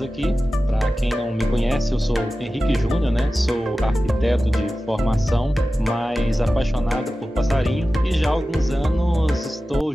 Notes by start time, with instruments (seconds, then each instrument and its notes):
0.22 sub bass F1, marimba A3 C4 F4 C5, kalimba C5 E5, synth pluck E5, shaker
0.38 shaker
0.52 sub bass G1, synth pluck D5, shaker
0.81 kalimba B4 D5, synth pluck C5, finger snap, cross-stick, shaker
0.97 sub bass F1, shaker
1.11 kalimba A4 C5, synth pluck D5, finger snap, cross-stick, shaker
1.40 sub bass D1, marimba A3 D4 F4 C5, kalimba A4 D5, finger snap, cross-stick, shaker
1.57 kalimba A4 C5, shaker
1.71 marimba A3 D4 F4 C5, kalimba C5 E5, synth pluck D5, shaker
2.01 kalimba B4 D5, shaker
2.16 marimba A3 D4 F4 C5, kalimba A4 C5, synth pluck F5, finger snap, cross-stick, shaker
2.31 shaker
2.47 kalimba F4 A4
2.60 sub bass G1, marimba A3 D4 F4 C5, synth pluck E5, shaker
2.75 kalimba E4 G4, finger snap, cross-stick, mid tom, shaker
2.89 sub bass A1, marimba A3 E4 G4 C5, synth pluck D5, shaker
3.06 kalimba F4 A4
3.19 finger snap, cross-stick, shaker
3.35 sub bass C2, kalimba F4 A4, shaker
3.48 finger snap, cross-stick, shaker
3.66 kalimba E4 G4, synth pluck C5
3.78 sub bass G1, marimba A3 E4 G4 C5, kalimba F4 A4, finger snap, cross-stick, shaker
3.95 synth pluck A4, shaker
4.08 sub bass C2, marimba A3 E4 G4 C5, synth pluck C5, kalimba C5 E5, kick, low conga, shaker
4.39 kalimba B4 D5, low bongo, low conga, shaker
4.53 marimba A3 E4 G4 C5, synth pluck E5, finger snap, cross-stick, shaker
4.69 high bongo, shaker
4.98 sub bass F1, marimba A3 C4 F4 C5, kalimba C5 E5, synth pluck E5, shaker
5.13 mid tom, low bongo, shaker
5.27 sub bass G1, synth pluck D5, kick, mid tom, low conga, shaker
5.57 kalimba B4 D5, synth pluck C5, finger snap, kick, cross-stick, low bongo, shaker
5.73 sub bass F1, shaker
5.86 kalimba A4 C5, synth pluck D5, finger snap, cross-stick, high bongo, shaker
6.16 sub bass D1, marimba A3 D4 F4 C5, kalimba A4 D5, finger snap, cross-stick, high bongo, shaker
6.33 kalimba A4 C5, shaker
6.46 marimba A3 D4 F4 C5, kalimba C5 E5, synth pluck D5, kick, low conga, shaker
6.76 kalimba B4 D5, low bongo, low conga, shaker
6.91 marimba A3 D4 F4 C5, kalimba A4 C5, synth pluck F5, finger snap, cross-stick, shaker
7.06 high bongo, shaker
7.22 kalimba F4 A4
7.35 sub bass G1, marimba A3 D4 F4 C5, synth pluck E5, shaker
7.50 kalimba E4 G4, finger snap, cross-stick, mid tom, low bongo, shaker
7.65 sub bass A1, marimba A3 E4 G4 C5, synth pluck D5, kick, mid tom, low conga, shaker
7.82 kalimba F4 A4
7.95 synth pluck C5, finger snap, kick, cross-stick, low bongo, shaker
8.11 sub bass C2, kalimba F4 A4, shaker
8.24 synth pluck A4, finger snap, kick, cross-stick, high bongo, shaker
8.41 kalimba E4 G4
8.54 sub bass G1, marimba A3 E4 G4 C5, kalimba F4 A4, finger snap, kick, cross-stick, high bongo, shaker
8.70 shaker
8.84 sub bass C2, marimba A3 E4 G4 C5, synth pluck C5, kalimba C5 E5, kick, low conga, shaker
9.14 kalimba B4 D5, low bongo, low conga, shaker
9.29 marimba A3 E4 G4 C5, synth pluck E5, finger snap, cross-stick, shaker
9.44 high bongo, shaker
9.73 sub bass F1, marimba A3 C4 F4 C5, kalimba C5 E5, synth pluck E5, shaker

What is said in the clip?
aqui. Para quem não me conhece, eu sou Henrique Júnior, né? Sou arquiteto de formação, mas apaixonado por passarinho e já há alguns anos estou